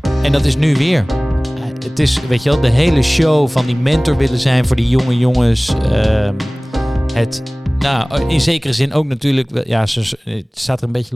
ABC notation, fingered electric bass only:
X:1
M:4/4
L:1/16
Q:"Swing 16ths" 1/4=85
K:Cm
V:1 name="Fingered electric bass" clef=bass
C,,3 z3 B,,,2 z3 C,, z2 C,,2- | C,,3 z3 C,,2 z3 B,,, z2 =B,,,2 | C,,3 z3 B,,,2 z3 C,, z2 C,,2 |]